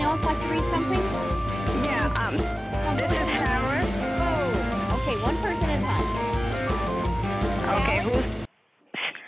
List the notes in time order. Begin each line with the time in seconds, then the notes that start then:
0.04 G2 F4 A#4 D5, ride
0.22 kick, snare, ride
0.40 A#2 A#3 A#4, ride
0.59 C5, kick, ride
0.76 C3 C4 D5, ride
0.94 G2 G3, kick, snare, ride
1.11 F2 F3 F4 A#4 D5, ride
1.29 muted distorted electric guitar stroke, kick, ride
1.47 G2 G3, ride
1.67 kick, snare, ride
1.83 F2 F3, ride
2.02 kick, ride
2.20 muted distorted electric guitar stroke, ride
2.38 kick, snare, ride
2.42 F5
2.56 G5, ride
2.72 G2 G3, kick, ride
2.92 G2 F5, ride
3.10 C5, kick, snare, ride
3.27 A#2 A#3, ride
3.32 G4
3.46 G4, kick, ride
3.64 C3 C4, ride
3.81 G2 G3, kick, snare, ride
4.00 C3 C4 F5, ride
4.17 kick, ride
4.35 F3 F4, ride
4.54 A#2 A#3, kick, snare, ride
4.72 G2 G3 D5, ride
4.90 C5, kick, crash
5.08 muted distorted electric guitar stroke, ride
5.12 D5
5.25 A#4, kick, snare, ride
5.43 A#4, ride
5.61 G2 G3, kick, ride
5.79 G2, ride
5.84 G5 C6
5.98 kick, snare, ride
6.14 A#2 A#3 A#5, ride
6.33 G5, kick, ride
6.51 C3 C4 F5, ride
6.68 G2 G3 D5, kick, snare, ride
6.86 F2 F3 C5, ride
7.04 A#4, muted distorted electric guitar stroke, kick, ride
7.23 G2 G3 G4, ride
7.41 F4, kick, snare, ride
7.59 F2 F3 G4, ride
7.78 kick, ride
7.96 muted distorted electric guitar stroke, ride
8.14 kick, snare, ride
8.32 ride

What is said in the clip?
else like to read something? Yeah. Um, Oh, this is ahead. Sarah. Whoa. Okay, one person at a time. Okay. Sally? Who's?